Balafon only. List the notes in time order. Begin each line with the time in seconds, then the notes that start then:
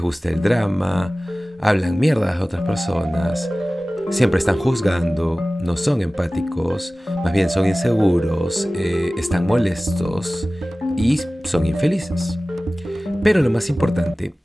0.34 F3
0.53 D5
0.90 F3
1.28 A4
1.65 C5
1.83 C4
2.21 C5
2.58 F3
2.67 F5
2.77 G5
2.85 F5
2.95 E5
3.04 F5
3.13 F3 E5
3.24 D5
3.33 C5
3.42 B4
3.51 A4 C5
3.60 D5
3.69 C5
3.78 B4
3.88 A4
3.97 G4
4.07 G3 F4
4.16 G4
4.26 A4
4.35 G4
4.45 F4 G4
4.53 E4
4.63 F4
4.72 E4
4.82 F3
5.02 D5
5.38 F3
5.77 A4
6.14 C5
6.32 C4
6.70 C5
7.07 F3
7.17 G5
7.26 F5
7.36 E5
7.45 D5
7.54 E5
7.63 F3 F5
7.72 E5
7.81 D5
7.91 C5
8.00 A4 B4
8.09 A4
8.18 B4
8.28 C5
8.38 B4
8.47 A4
8.56 G3 G4
8.65 F4
8.75 G4
8.84 A4
8.93 G4
9.03 F4
9.13 E4
9.22 F4
9.31 F3
9.49 D5
9.87 F3
10.25 A4
10.62 C5
10.81 C4
11.19 C5
11.56 F3
11.75 D5
12.12 F3
12.49 A4
12.86 G4
13.06 G3
13.42 G4
13.80 F3
13.98 D5